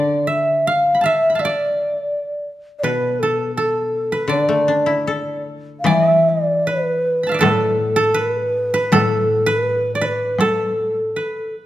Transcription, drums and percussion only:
5.86 taiko rim soft
5.86 taiko high soft
7.43 taiko rim soft
7.43 taiko high soft
8.93 taiko rim soft
8.93 taiko high medium
10.39 taiko rim soft
10.39 taiko high soft

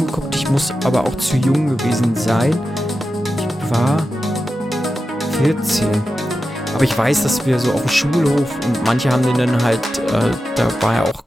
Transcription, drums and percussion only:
0.08 kick loud
0.08 closed hi-hat medium
0.08 shaker medium
0.21 shaker soft
0.33 open hi-hat medium
0.45 closed hi-hat medium
0.45 shaker medium
0.57 kick loud
0.57 closed hi-hat medium
0.57 shaker medium
0.70 shaker soft
0.82 open hi-hat loud
0.94 closed hi-hat medium
0.94 shaker medium
1.06 kick loud
1.06 closed hi-hat medium
1.06 shaker medium
1.18 shaker soft
1.30 open hi-hat loud
1.43 closed hi-hat medium
1.43 shaker medium
1.54 kick loud
1.54 closed hi-hat medium
1.54 shaker medium
1.67 shaker soft
1.79 open hi-hat loud
1.91 closed hi-hat medium
1.91 shaker medium
2.03 kick loud
2.03 closed hi-hat medium
2.03 shaker medium
2.17 shaker soft
2.28 open hi-hat medium
2.40 closed hi-hat medium
2.40 shaker medium
2.52 kick loud
2.52 closed hi-hat medium
2.52 shaker medium
2.65 shaker soft
2.77 open hi-hat loud
2.89 closed hi-hat medium
2.89 shaker medium
3.01 kick loud
3.01 closed hi-hat medium
3.01 shaker medium
3.14 shaker soft
3.25 open hi-hat medium
3.38 closed hi-hat medium
3.38 shaker medium
3.50 kick loud
3.50 closed hi-hat medium
3.50 shaker medium
3.62 shaker soft
3.74 open hi-hat loud
3.87 closed hi-hat medium
3.87 shaker medium
3.99 kick loud
3.99 closed hi-hat medium
3.99 shaker medium
4.11 shaker soft
4.23 open hi-hat medium
4.35 closed hi-hat medium
4.35 shaker medium
4.47 kick loud
4.47 closed hi-hat medium
4.47 shaker medium
4.60 shaker soft
4.72 open hi-hat loud
4.84 closed hi-hat medium
4.84 shaker medium
4.96 kick loud
4.96 closed hi-hat medium
4.96 shaker medium
5.08 shaker soft
5.21 open hi-hat loud
5.33 closed hi-hat soft
5.33 shaker medium
5.45 kick loud
5.45 closed hi-hat medium
5.45 shaker medium
5.57 shaker soft
5.69 open hi-hat loud
5.81 closed hi-hat medium
5.81 shaker medium
5.93 kick loud
5.93 closed hi-hat medium
5.93 shaker medium
6.06 shaker soft
6.18 open hi-hat medium
6.30 closed hi-hat soft
6.30 shaker medium
6.42 kick loud
6.42 closed hi-hat medium
6.42 mid tom medium
6.42 shaker medium
6.55 shaker soft
6.67 open hi-hat loud
6.79 closed hi-hat medium
6.79 shaker medium
6.90 kick loud
6.90 clap loud
6.90 closed hi-hat medium
6.90 shaker medium
7.04 mid tom loud
7.04 shaker soft
7.16 open hi-hat medium
7.28 closed hi-hat medium
7.28 shaker medium
7.40 kick loud
7.40 closed hi-hat medium
7.40 shaker medium
7.52 shaker soft
7.64 mid tom medium
7.64 open hi-hat loud
7.77 closed hi-hat medium
7.77 shaker medium
7.89 kick loud
7.89 clap loud
7.89 closed hi-hat medium
7.89 shaker medium
8.01 shaker soft
8.13 open hi-hat medium
8.26 closed hi-hat medium
8.26 mid tom medium
8.26 shaker medium
8.38 kick loud
8.38 closed hi-hat medium
8.38 shaker medium
8.50 shaker soft
8.62 open hi-hat loud
8.74 closed hi-hat medium
8.74 shaker medium
8.86 kick loud
8.86 clap loud
8.86 closed hi-hat medium
8.86 mid tom loud
8.86 shaker medium
8.99 shaker soft
9.11 open hi-hat medium
9.23 closed hi-hat medium
9.23 shaker medium
9.35 kick loud
9.35 closed hi-hat medium
9.35 shaker medium
9.47 clap soft
9.47 mid tom loud
9.47 shaker soft
9.60 open hi-hat loud
9.72 closed hi-hat medium
9.72 shaker medium
9.84 kick loud
9.84 clap loud
9.84 closed hi-hat medium
9.84 shaker medium
9.97 shaker soft
10.08 mid tom loud
10.08 open hi-hat medium
10.21 closed hi-hat medium
10.21 shaker medium
10.33 kick loud
10.33 closed hi-hat medium
10.33 shaker medium
10.45 shaker soft
10.57 open hi-hat loud
10.70 closed hi-hat medium
10.70 mid tom medium
10.70 shaker medium
10.81 kick loud
10.81 clap loud
10.81 closed hi-hat medium
10.81 shaker medium
10.94 shaker soft
11.06 open hi-hat medium

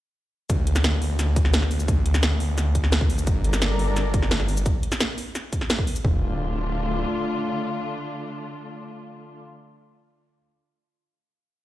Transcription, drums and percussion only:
0.50 kick loud
0.50 closed hi-hat medium
0.50 shaker soft
0.67 closed hi-hat loud
0.76 snare medium
0.76 shaker medium
0.84 snare loud
0.84 closed hi-hat medium
0.84 shaker soft
1.02 open hi-hat medium
1.19 snare soft
1.19 closed hi-hat medium
1.19 shaker medium
1.36 kick loud
1.36 closed hi-hat loud
1.36 shaker soft
1.45 snare soft
1.54 snare loud
1.54 closed hi-hat medium
1.54 shaker soft
1.62 snare soft
1.71 open hi-hat medium
1.71 shaker soft
1.80 shaker medium
1.88 kick loud
1.88 closed hi-hat medium
1.88 shaker soft
2.06 closed hi-hat loud
2.14 snare medium
2.14 shaker medium
2.23 snare loud
2.23 closed hi-hat medium
2.23 shaker soft
2.40 open hi-hat medium
2.58 snare soft
2.58 closed hi-hat medium
2.58 shaker soft
2.75 kick medium
2.75 closed hi-hat loud
2.75 shaker soft
2.84 snare soft
2.92 snare loud
2.92 closed hi-hat medium
2.92 shaker soft
3.01 kick loud
3.10 open hi-hat medium
3.10 shaker soft
3.18 shaker medium
3.27 kick loud
3.27 closed hi-hat medium
3.27 shaker soft
3.44 closed hi-hat loud
3.53 snare medium
3.53 shaker medium
3.62 snare loud
3.62 closed hi-hat medium
3.62 shaker soft
3.79 open hi-hat medium
3.96 snare soft
3.96 closed hi-hat medium
3.96 shaker soft
4.14 kick loud
4.14 closed hi-hat medium
4.14 shaker soft
4.22 snare soft
4.31 snare loud
4.31 closed hi-hat medium
4.31 shaker soft
4.40 snare soft
4.48 open hi-hat medium
4.48 shaker soft
4.57 shaker medium
4.66 kick loud
4.66 closed hi-hat medium
4.66 shaker soft
4.83 closed hi-hat medium
4.92 snare medium
4.92 shaker medium
5.00 snare loud
5.00 closed hi-hat medium
5.00 shaker soft
5.18 open hi-hat medium
5.18 shaker soft
5.35 snare soft
5.35 closed hi-hat medium
5.35 shaker soft
5.53 kick medium
5.53 closed hi-hat medium
5.53 shaker soft
5.61 snare soft
5.70 snare loud
5.70 closed hi-hat medium
5.70 shaker soft
5.79 kick loud
5.87 open hi-hat medium
5.87 shaker soft
5.96 shaker medium
6.05 kick loud
6.05 floor tom loud

